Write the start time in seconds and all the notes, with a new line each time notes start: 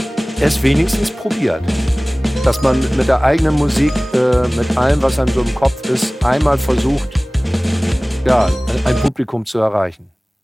Already playing: D#4 G4 A#4 F5
0.17 snare, closed hi-hat
0.28 snare
0.36 C2, snare, closed hi-hat
0.45 snare, closed hi-hat
0.55 snare
0.64 snare, closed hi-hat
0.74 snare, closed hi-hat
0.84 G1, snare
0.93 snare, closed hi-hat
1.03 snare, closed hi-hat
1.31 snare, closed hi-hat
1.40 snare
1.59 F2
1.68 C2, snare, closed hi-hat
1.73 snare, closed hi-hat
1.78 snare, closed hi-hat
1.88 C2 C5, kick, closed hi-hat
1.96 snare
2.06 snare, closed hi-hat
2.24 snare, closed hi-hat
2.35 C5, snare
2.43 kick, closed hi-hat
2.54 D#5
2.63 D#5, snare, closed hi-hat
2.72 snare
2.81 snare, closed hi-hat
2.91 snare
3.01 snare, closed hi-hat
3.38 C2, kick, closed hi-hat
3.48 snare
3.57 closed hi-hat
3.68 snare
3.76 snare, closed hi-hat
3.85 G1 D#5, snare
3.95 D#5, snare, closed hi-hat
4.14 snare, closed hi-hat
4.32 D#2, kick, closed hi-hat
4.43 snare
4.52 closed hi-hat
4.61 snare
4.70 snare, closed hi-hat
4.80 snare
4.89 C2, kick, closed hi-hat
4.99 snare
5.08 snare, closed hi-hat
5.27 snare, closed hi-hat
5.37 G1, snare
5.46 snare, closed hi-hat
5.65 kick, closed hi-hat
5.83 snare, closed hi-hat
5.94 snare
6.02 snare, closed hi-hat
6.21 kick, closed hi-hat
6.31 snare
6.41 C2, kick, closed hi-hat
6.50 snare
6.60 closed hi-hat
6.69 snare
6.78 snare, closed hi-hat
6.88 G1, snare
6.97 closed hi-hat
7.15 kick, closed hi-hat
7.34 C2, kick, closed hi-hat
7.44 F2, snare
7.54 snare, closed hi-hat
7.63 snare, closed hi-hat
7.68 snare, closed hi-hat
7.72 snare, closed hi-hat
7.82 snare, closed hi-hat
7.87 snare, closed hi-hat
7.91 C2 D5, kick, closed hi-hat
8.01 snare
8.10 snare, closed hi-hat
8.29 snare, closed hi-hat
8.39 C5, snare
8.48 kick, closed hi-hat
8.67 snare, closed hi-hat
8.76 snare
8.85 D#5, snare, closed hi-hat
8.95 snare
9.04 snare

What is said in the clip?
es wenigstens probiert dass man mit der eigenen Musik, äh, mit allem, was einem so im Kopf ist, einmal versucht, ja, ein Publikum zu erreichen.